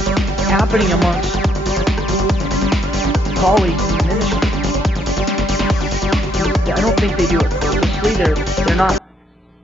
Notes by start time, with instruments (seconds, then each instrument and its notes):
Already playing: ambient pad G3 G4 D5
0.06 analog synth bass G1, acid bass G3, digital synth lead D5, ambient pad C6, closed hi-hat
0.17 acid bass F3, digital synth lead G4, kick, cross-stick, snare, closed hi-hat
0.27 analog synth bass G1, digital synth lead G4, closed hi-hat
0.38 analog synth bass G1, acid bass G3, digital synth lead D5, open hi-hat
0.49 analog synth bass G1, acid bass F3, digital synth lead G4, closed hi-hat
0.59 digital synth lead G4, kick, closed hi-hat
0.70 analog synth bass G1, acid bass G3, digital synth lead C5, closed hi-hat
0.80 analog synth bass G1, acid bass F3, digital synth lead G4, cross-stick, open hi-hat
0.91 analog synth bass G1, digital synth lead G4, closed hi-hat
1.02 acid bass G3, digital synth lead D5, kick, snare, closed hi-hat
1.12 analog synth bass G1, acid bass F3, digital synth lead G4, closed hi-hat
1.23 analog synth bass G1, digital synth lead G4, open hi-hat
1.34 analog synth bass G1, acid bass G3, digital synth lead G4, cross-stick, closed hi-hat
1.44 acid bass F3, kick, closed hi-hat
1.55 analog synth bass G1, digital synth lead G4, closed hi-hat
1.66 analog synth bass G1, acid bass G3, digital synth lead G4, open hi-hat
1.76 analog synth bass G1, acid bass F3, digital synth lead D5, closed hi-hat
1.87 digital synth lead G4, kick, snare, closed hi-hat
1.98 analog synth bass G1, acid bass G3, cross-stick, closed hi-hat
2.08 analog synth bass G1, acid bass F3, digital synth lead G4, open hi-hat
2.19 analog synth bass G1, digital synth lead G4, closed hi-hat
2.29 acid bass G3, digital synth lead C5, kick, closed hi-hat
2.40 analog synth bass G1, acid bass F3, digital synth lead D4, closed hi-hat
2.51 analog synth bass G1, digital synth lead D4, cross-stick, open hi-hat
2.61 analog synth bass G1, acid bass G3, digital synth lead D4, closed hi-hat
2.72 acid bass F3, digital synth lead C5, kick, snare, closed hi-hat
2.83 analog synth bass G1, digital synth lead D4, closed hi-hat
2.93 analog synth bass G1, acid bass G3, digital synth lead D4, open hi-hat
3.04 analog synth bass G1, acid bass F3, digital synth lead D4, closed hi-hat
3.15 digital synth lead C5, kick, cross-stick, closed hi-hat
3.25 analog synth bass G1, acid bass G3, digital synth lead D4, closed hi-hat
3.36 analog synth bass G1, acid bass F3, digital synth lead D4, open hi-hat
3.47 analog synth bass G1, digital synth lead D5, closed hi-hat
3.57 acid bass G3, digital synth lead D4, kick, snare, closed hi-hat
3.68 analog synth bass G1, acid bass F3, digital synth lead D4, cross-stick, closed hi-hat
3.78 analog synth bass G1, digital synth lead C5, open hi-hat
3.89 analog synth bass G1, acid bass G3, digital synth lead D4, closed hi-hat
4.00 acid bass F3, digital synth lead D4, kick, closed hi-hat
4.10 analog synth bass G1, digital synth lead A#4, closed hi-hat
4.21 analog synth bass G1, acid bass G3, digital synth lead D4, open hi-hat
4.32 analog synth bass G1, acid bass F3, digital synth lead D4, cross-stick, closed hi-hat
4.42 digital synth lead C5, kick, snare, closed hi-hat
4.53 analog synth bass G1, acid bass G3, digital synth lead D4, closed hi-hat
4.63 analog synth bass G1, acid bass F3, digital synth lead D4, open hi-hat
4.74 analog synth bass G1, digital synth lead D4, closed hi-hat
4.85 acid bass G3, kick, cross-stick, closed hi-hat
4.95 analog synth bass G1, acid bass F3, digital synth lead D4, closed hi-hat
5.06 analog synth bass G1, digital synth lead D4, open hi-hat
5.17 analog synth bass G1, acid bass G3, digital synth lead G4, closed hi-hat
5.27 acid bass G3, digital synth lead D4, snare, closed hi-hat
5.38 analog synth bass G1, snare, closed hi-hat
5.49 analog synth bass G1, acid bass G3, digital synth lead D4, open hi-hat
5.59 analog synth bass G1, acid bass G3, digital synth lead D4, snare, closed hi-hat
5.70 acid bass G3, ambient pad G3, digital synth lead D5, kick, closed hi-hat, crash
5.81 analog synth bass G1, acid bass D4, digital synth lead G4, cross-stick, closed hi-hat
5.91 analog synth bass G1, digital synth lead G4, open hi-hat
6.02 analog synth bass G1, acid bass G3, digital synth lead G4, closed hi-hat
6.12 acid bass D4, digital synth lead D5, kick, snare, closed hi-hat
6.23 analog synth bass G1, digital synth lead G4, closed hi-hat
6.34 analog synth bass G1, acid bass G3, digital synth lead G4, open hi-hat
6.44 analog synth bass G1, acid bass D4, digital synth lead G4, cross-stick, closed hi-hat
6.55 digital synth lead D5, kick, closed hi-hat
6.66 analog synth bass G1, acid bass G3, digital synth lead G4, closed hi-hat
6.76 analog synth bass G1, acid bass D4, digital synth lead G4, open hi-hat
6.87 analog synth bass G1, wobble bass C4, digital synth lead D5, ambient pad G5, closed hi-hat
6.98 acid bass G3, wobble bass C4, digital synth lead G4, kick, cross-stick, snare, closed hi-hat
7.08 analog synth bass G1, acid bass D4, digital synth lead G4, closed hi-hat
7.19 analog synth bass G1, digital synth lead D5, open hi-hat
7.29 analog synth bass G1, acid bass G3, digital synth lead G4, closed hi-hat
7.40 acid bass D4, digital synth lead G4, kick, closed hi-hat
7.51 analog synth bass G1, digital synth lead C5, closed hi-hat
7.61 analog synth bass G1, acid bass G3, wobble bass A#3, digital synth lead G4, cross-stick, open hi-hat
7.72 analog synth bass G1, acid bass D4, digital synth lead G4, closed hi-hat
7.83 digital synth lead D5, kick, snare, closed hi-hat
7.93 analog synth bass G1, acid bass G3, digital synth lead G4, closed hi-hat
8.04 analog synth bass G1, acid bass D4, digital synth lead G4, open hi-hat
8.15 analog synth bass G1, digital synth lead G4, cross-stick, closed hi-hat
8.25 acid bass G3, wobble bass C4, kick, closed hi-hat
8.36 analog synth bass G1, wobble bass C4, acid bass D4, digital synth lead G4, closed hi-hat
8.46 analog synth bass G1, digital synth lead G4, open hi-hat
8.57 analog synth bass G1, acid bass G3, digital synth lead D5, closed hi-hat
8.68 acid bass D4, digital synth lead G4, kick, snare, closed hi-hat
8.78 analog synth bass G1, cross-stick, closed hi-hat
8.89 analog synth bass G1, acid bass G3, wobble bass D4, digital synth lead G4, open hi-hat, zap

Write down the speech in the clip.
happening amongst colleagues in the ministry. And I don't think they do it purposely. They're, they're not